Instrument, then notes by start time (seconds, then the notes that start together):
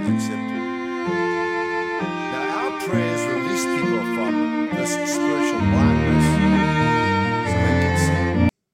cello
0.05 A2 A3 C4
0.55 F4
1.07 F3 A4
1.99 F3 D#4 G4
2.90 A#2 D4 F4
3.36 C4
3.82 F3 A#3
4.27 D#4
4.70 F3 D4
5.15 F4
5.59 D#2 G2 A#3 D#4
5.82 A#2
6.07 D#3
6.34 G3
6.56 D#3 A#4
6.81 A#2
7.03 G2
7.24 A#2
7.46 F2 A2 D4 A4
7.69 C3
7.91 D#3 C4
8.14 F3
8.36 F2 A#2 A#3 D4